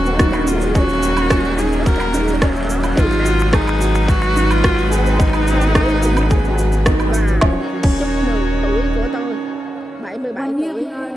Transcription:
Already playing: analog synth bass D#1, string quartet D#3 F#3 A#3 C#4, felt piano C#4 D#4 F#4, viola F#4
0.06 shaker
0.19 felt piano D#4, kick, cross-stick, shaker
0.33 low woodblock, shaker
0.47 viola F4, felt piano F#4, shaker
0.61 shaker
0.75 felt piano C#4, viola F#4, kick, shaker
0.89 shaker
1.03 shaker
1.17 low woodblock, shaker
1.30 felt piano C#4, kick, cross-stick, shaker
1.44 shaker
1.58 felt piano D#4, viola G#4, shaker
1.72 shaker
1.86 felt piano F#4, viola A#4, kick, shaker
2.00 low woodblock, shaker
2.14 felt piano D#4, shaker
2.28 shaker
2.41 felt piano C#4, kick, cross-stick, shaker
2.56 shaker
2.70 shaker
2.84 low woodblock, shaker
2.97 analog synth bass G#1, string quartet G#3 D#4 B4, felt piano D#4, viola F4, kick, shaker
3.12 shaker
3.25 felt piano F#4, shaker
3.39 shaker
3.53 viola D#4, felt piano G#4, kick, cross-stick, shaker
3.67 low woodblock, shaker
3.81 felt piano F#4, shaker
3.95 shaker
4.08 viola F#4, kick, shaker
4.23 shaker
4.36 felt piano D#4, shaker
4.51 viola F4, low woodblock, shaker
4.64 felt piano F#4, kick, cross-stick, shaker
4.78 shaker
4.91 viola D#4, felt piano G#4, shaker
5.06 shaker
5.19 felt piano D#4, kick, shaker
5.33 low woodblock, shaker
5.47 shaker
5.61 shaker
5.75 felt piano D#4, kick, cross-stick, shaker
5.89 shaker
6.03 felt piano F#4, shaker
6.17 low woodblock, shaker
6.30 felt piano G#4, kick, shaker
6.44 shaker
6.58 felt piano F#4, shaker
6.72 shaker
6.86 felt piano D#4, kick, cross-stick, shaker
7.00 low woodblock, shaker
7.14 shaker
7.28 shaker
7.41 analog synth bass D#1, string quartet D#3 D#4 F#4 C#5, felt piano C#4, kick, snare
7.83 analog synth bass D#1, felt piano C#4, kick, crash

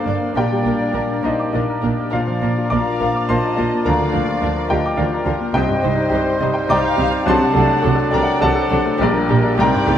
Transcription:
Already playing: grand piano G2 D3 A#3 D4 A4 A#4 D5 G5 A5 A#5 D6, french horn section A#3 D4, bassoon A#3, clarinet D4, violin section C5, oboe D5, flute F5
0.04 double bass section G1, cello section G2, viola section A#3 D4, grand piano D4, violin section D5
0.21 grand piano A#3
0.33 double bass section A#1, cello section A#2, grand piano A#2 G5, viola section A#3 D4, violin section A#4, flute D5
0.38 grand piano G4 D5
0.52 grand piano G3
0.63 double bass section A#1, cello section A#2, viola section A#3 D4, violin section A#4
0.68 grand piano A#3
0.82 grand piano D4
0.92 double bass section A#1, cello section A#2, viola section A#3 D4, violin section A#4
0.97 grand piano D5
1.12 grand piano A#4
1.22 double bass section A#1, cello section A#2, viola section A#3 D4, grand piano D#4 D#5, violin section G4 A#4, flute C5
1.28 grand piano D5
1.39 grand piano D6
1.52 double bass section A#1, cello section A#2, viola section A#3 D4, grand piano D4 A#4 D5, violin section G4 A#4, flute A#4
1.70 grand piano A#4
1.82 double bass section A#1, cello section A#2, viola section A#3 D4, grand piano D4, violin section A#4
2.00 grand piano A#3
2.10 double bass section A#1, cello section A#2, grand piano A#2 F4 D5 F5, bassoon F3, french horn section A#3 D4, viola section A#3 D4, clarinet F4, violin section A#4, oboe D5, flute D5
2.28 grand piano F3
2.41 double bass section A#1, cello section A#2, viola section A#3 D4, grand piano A#3, violin section A#4
2.58 grand piano F4
2.70 double bass section A#1, cello section A#2, viola section A#3 D4, violin section A#4 F5, grand piano D5 A#5 D6, flute A#5
2.86 grand piano A#4
3.00 double bass section A#1, cello section A#2, viola section A#3 D4, violin section A#4, grand piano F5
3.16 grand piano D6
3.27 cello section A#2, viola section A#3 D4, violin section A#4 D#5, grand piano C5 F5 C6, flute A5
3.31 double bass section A#1
3.44 grand piano A#4
3.57 double bass section A#1, cello section A#2, viola section A#3 D4, grand piano F4, violin section A#4
3.74 grand piano A#3
3.84 double bass section D2, cello section D3, viola section F3 D4, french horn section F3, violin section A#4 D5, grand piano A#4 F5 A#5, flute F5
3.88 grand piano D2
4.02 grand piano D3
4.12 double bass section D2, cello section D3, viola section F3 D4, violin section A#4
4.17 grand piano A#3
4.29 grand piano F4
4.41 double bass section D2, cello section D3, viola section F3 D4, violin section A#4, grand piano D5
4.57 grand piano A#4
4.68 double bass section D2, cello section D3, viola section F3 D4, grand piano G4 G5, violin section A#4, flute D#5
4.73 grand piano F5
4.86 grand piano D6
4.97 double bass section D2, cello section D3, viola section F3 D4, grand piano F4 D5 F5, violin section A#4, flute D5
5.14 grand piano A#4
5.24 double bass section D2, cello section D3, viola section F3 D4, grand piano F4, violin section A#4
5.40 grand piano A#3
5.52 grand piano C2 G4 D#5 G5, double bass section C2, cello section C3, viola section G3 D#4, bassoon G3, french horn section G3 D#4, oboe C5, violin section C5, flute D#5
5.69 grand piano G2
5.83 double bass section C2, cello section C3, viola section G3 D#4, grand piano C4, violin section C5
5.96 grand piano D#4
6.10 double bass section C2, cello section C3, viola section G3 D#4, clarinet D#4, grand piano G4, violin section C5
6.24 grand piano C5
6.40 double bass section C2, cello section C3, viola section G3 D#4, violin section C5, grand piano D#5
6.54 grand piano G5
6.68 double bass section C2, cello section C3, viola section G3 D#4, violin section C5 F5, grand piano D5 D#5 G5 D6, flute A#5
6.83 grand piano C5
6.96 double bass section C2, cello section C3, viola section G3 D#4, grand piano D#4, violin section C5
7.10 grand piano C4
7.25 grand piano C2 C6, double bass section C2, cello section C3, french horn section F#3 D4, bassoon F#3, viola section F#3 D4, clarinet D4, violin section A4 F#5, oboe D5, flute A5
7.29 grand piano C5 A5
7.39 grand piano C3
7.53 double bass section C2, cello section C3, viola section F#3 D4, grand piano A3, violin section A4
7.67 grand piano D4
7.81 double bass section C2, cello section C3, viola section F#3 D4, grand piano F#4, violin section A4
7.95 grand piano A4
8.10 double bass section C2, cello section C3, viola section F#3 D4, violin section A4 D5, grand piano D5 A#5, flute G5
8.15 grand piano A#4
8.23 grand piano F#5
8.40 double bass section C2, cello section C3, viola section F#3 D4, violin section A4 C5, grand piano A4 D5 F#5 A5, flute F#5
8.55 grand piano A4
8.70 double bass section C2, cello section C3, viola section F#3 D4, grand piano D4, violin section A4
8.86 grand piano A3
8.98 double bass section A#1, grand piano A#1, cello section A#2, viola section G3 D4, bassoon G3, french horn section D4, violin section G4, flute A#4
9.02 french horn section G3, grand piano D4 A#4 D5
9.15 grand piano A#2
9.28 double bass section A#1, cello section A#2, viola section G3 D4, grand piano A#3, violin section G4
9.44 grand piano D4
9.56 double bass section C2, grand piano C2 A#5, cello section C3, french horn section G3 D#4, viola section A3 D#4, clarinet D#4, violin section G4 D5, oboe C5, flute G5
9.61 grand piano A#4 G5
9.74 grand piano G2
9.86 double bass section C2, cello section C3, viola section A3 D#4, grand piano A3, violin section G4

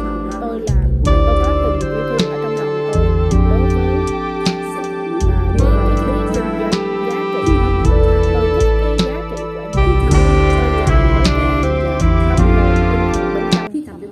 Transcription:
Already playing: tine electric piano A3 E4 G4 B4 C5, tenor saxophone D4
0.32 closed hi-hat
0.67 fingered electric bass C2, kick, closed hi-hat
1.01 tine electric piano D3 D4, closed hi-hat
1.06 fingered electric bass D2, tine electric piano E4 G4, analog synth pad G4 D5 C6 E6, tenor saxophone D5, kick
1.12 tine electric piano C5
1.44 closed hi-hat
1.75 tenor saxophone D5
1.81 tenor saxophone C5, muted fingered electric bass stroke, closed hi-hat
2.19 tenor saxophone A4, snare, closed hi-hat
2.57 closed hi-hat
2.93 fingered electric bass E2, kick, closed hi-hat
3.28 tine electric piano F3 C4, tenor saxophone G4, kick, closed hi-hat
3.32 fingered electric bass F2, tine electric piano D4 G4, analog synth pad G5 A5 D6
3.39 tine electric piano G#4
3.45 tine electric piano A4
3.70 closed hi-hat
4.07 muted fingered electric bass stroke, closed hi-hat
4.45 snare, closed hi-hat
4.84 closed hi-hat
5.20 fingered electric bass F1, kick, closed hi-hat
5.55 tine electric piano G3 D4, analog synth pad A4 B5 E6, closed hi-hat
5.59 fingered electric bass G1, tine electric piano F3 E4, tenor saxophone D4, kick
5.63 tine electric piano A4 B4
5.97 closed hi-hat
6.28 tenor saxophone D#4
6.34 tenor saxophone E4, muted fingered electric bass stroke, closed hi-hat
6.72 tenor saxophone G4, snare, closed hi-hat
7.11 closed hi-hat
7.46 fingered electric bass F1, kick, closed hi-hat
7.81 tine electric piano E3 E4, analog synth pad A4 D5, kick, closed hi-hat
7.85 fingered electric bass E1, tenor saxophone A4, tine electric piano A4 B4
7.92 tine electric piano D5
8.23 closed hi-hat
8.60 muted fingered electric bass stroke, kick, closed hi-hat
8.98 snare, closed hi-hat
9.37 closed hi-hat
9.73 fingered electric bass C2, tenor saxophone G4, kick, closed hi-hat
10.07 tine electric piano D3 D4
10.11 fingered electric bass D2, horn section A2 D3 G3 D4, tine electric piano E4 G4, analog synth pad G4 E5 C6 D6, tenor saxophone G4, kick, closed hi-hat, crash
10.17 tine electric piano C5
10.50 closed hi-hat
10.87 fingered electric bass C2, horn section C3 E3 A3 E4, tenor saxophone E4, kick, closed hi-hat
11.24 tenor saxophone D4, snare, closed hi-hat
11.63 fingered electric bass D2, tenor saxophone C4, closed hi-hat
12.00 fingered electric bass E2, tenor saxophone E4, kick, closed hi-hat
12.34 tine electric piano F3 C4, closed hi-hat
12.38 fingered electric bass F2, horn section D3 F3 C4 F4, tine electric piano D4 G4, analog synth pad F4 A5, tenor saxophone F4, kick
12.44 tine electric piano A4
12.76 closed hi-hat
13.13 horn section D3 G3 C4 G4, muted fingered electric bass stroke, closed hi-hat
13.52 snare, closed hi-hat

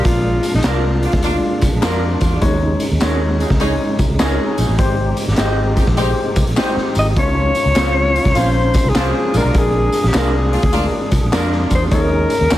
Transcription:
Already playing: upright piano G#3 D4 A#4, tonewheel organ G#3 A#3 D4
0.05 fingered electric bass A#1, alto saxophone F4, kick, closed hi-hat, tambourine
0.43 closed hi-hat, tambourine
0.54 fingered electric bass A#1, alto saxophone D#4, snare
0.63 upright piano G#3 D4 A#4, horn section A#3 D4 F4, clean electric guitar D4 G#4 A#4, alto saxophone F4, snare, clap, closed hi-hat, tambourine
1.03 horn section A#3 D4 F4, closed hi-hat
1.12 fingered electric bass D2, kick, snare, closed hi-hat
1.22 upright piano G#3 D4 F4, horn section A#3 D4 F4, closed hi-hat, tambourine
1.61 fingered electric bass C2, kick, closed hi-hat, tambourine
1.73 fingered electric bass A#1
1.81 upright piano G#3 D4 A#4, horn section A#3 D4 F4, clean electric guitar D4 G#4 A#4, snare, clap, closed hi-hat, tambourine
2.21 fingered electric bass E2, kick, closed hi-hat, tambourine
2.41 fingered electric bass D#2, upright piano G#3 D#4 C#5, tonewheel organ C#4 D#4, kick, closed hi-hat, tambourine
2.80 closed hi-hat, tambourine
2.91 fingered electric bass D#2
3.00 upright piano G#3 D#4 C#5, clean electric guitar C#4 G#4 A#4, horn section C#4 D#4 G#4, snare, clap, closed hi-hat, tambourine
3.40 horn section C#4 D#4 G#4, closed hi-hat, tambourine
3.50 fingered electric bass C#2, kick, snare
3.60 upright piano G#3 D#4 C#5, horn section C#4 D#4 G#4, closed hi-hat, tambourine
3.99 fingered electric bass C2, kick, closed hi-hat, tambourine
4.10 fingered electric bass C#2
4.19 fingered electric bass C#2, upright piano G#3 D#4 C#5, horn section C#4 D#4 G#4, clean electric guitar C#4 G#4 A#4, snare, clap, closed hi-hat, tambourine
4.58 fingered electric bass A#1, closed hi-hat, tambourine
4.69 fingered electric bass A1
4.78 fingered electric bass G#1, upright piano G#3 G4 C5, tonewheel organ D#4 G4, kick, closed hi-hat, tambourine
5.17 closed hi-hat, tambourine
5.28 fingered electric bass G#1, snare
5.36 upright piano G#3 G4 D#5, horn section C4 D#4 G4, clean electric guitar D#4 G4 C5, snare, clap, closed hi-hat, tambourine
5.77 horn section C4 D#4 G4, kick, closed hi-hat, tambourine
5.87 fingered electric bass A#1, kick, snare
5.97 upright piano G#3 G4 C5, horn section C4 D#4 G4, closed hi-hat, tambourine
6.36 fingered electric bass C2, kick, closed hi-hat, tambourine
6.47 fingered electric bass A#1, closed hi-hat
6.56 upright piano G#3 G4 C5, horn section C4 D#4 G4, clean electric guitar D#4 G4 C5, snare, clap, closed hi-hat, tambourine
6.76 muted fingered electric bass stroke, snare
6.95 fingered electric bass G#1, alto saxophone D#5, closed hi-hat, tambourine
7.17 fingered electric bass C#2, upright piano F3 C#4 C#5, tonewheel organ C#4 F4, alto saxophone C#5, kick, closed hi-hat
7.55 closed hi-hat, tambourine
7.65 fingered electric bass C#2
7.75 fingered electric bass C#2, horn section F3 C#4 F4, upright piano F3 C#4 C#5, clean electric guitar F4 G#4 C5, snare, clap, closed hi-hat, tambourine
8.14 horn section F3 C#4 F4, closed hi-hat, tambourine
8.25 fingered electric bass C2, kick, snare, closed hi-hat
8.34 fingered electric bass A#1, horn section F3 C#4 F4, upright piano F3 C#4 C5, closed hi-hat, tambourine
8.39 alto saxophone C5
8.74 kick, closed hi-hat, tambourine
8.85 fingered electric bass C2
8.89 alto saxophone G#4
8.94 fingered electric bass C2, upright piano F3 C#4 C5, horn section A#3 D4 F4, clean electric guitar F4 G#4 C5, snare, clap, closed hi-hat, tambourine
9.33 fingered electric bass A#1, upright piano G#3 D4 G#4, tonewheel organ A#3 D4 G#4, alto saxophone A#4, closed hi-hat, tambourine
9.42 fingered electric bass B1, upright piano A#4
9.54 fingered electric bass A#1, kick, closed hi-hat, tambourine
9.59 alto saxophone G#4
9.92 closed hi-hat, tambourine
10.04 fingered electric bass A#1, snare
10.08 alto saxophone G4
10.13 fingered electric bass C2, upright piano G#3 D4 A#4, horn section A#3 D4 F4, clean electric guitar D4 G#4 A#4, snare, clap, closed hi-hat, tambourine
10.18 alto saxophone G#4
10.52 horn section A#3 D4 F4, closed hi-hat
10.62 fingered electric bass D2, kick, closed hi-hat
10.73 upright piano G#3 D4 A#4, horn section A#3 D4 F4, closed hi-hat, tambourine
11.11 fingered electric bass C2, kick, closed hi-hat, tambourine
11.23 fingered electric bass A#1
11.32 fingered electric bass F2, upright piano G#3 D4 A#4, horn section A#3 D4 F4, clean electric guitar D4 G#4 A#4, snare, clap, closed hi-hat, tambourine
11.52 snare
11.70 fingered electric bass E2, kick, closed hi-hat, tambourine
11.75 alto saxophone C5
11.91 fingered electric bass D#2, upright piano G#3 D#4 C#5, tonewheel organ C#4 D#4, alto saxophone A#4, kick, closed hi-hat, tambourine
12.30 closed hi-hat, tambourine
12.41 fingered electric bass D#2
12.50 upright piano G#3 D#4 C#5, clean electric guitar C#4 G#4 A#4, horn section C#4 D#4 G#4, snare, clap, closed hi-hat, tambourine

